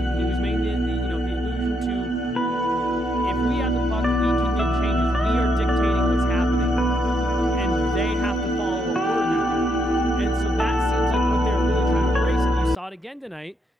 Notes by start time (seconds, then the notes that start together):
Already playing: B1 B3 E4 A4 D5 F#5 F#6
2.36 B1 B4 F#5 F#6
4.04 D5
4.59 E5
5.15 E5
5.69 D5
6.78 B4
8.95 B1 G4
10.60 A4
11.14 B4
12.15 C#5
12.25 B4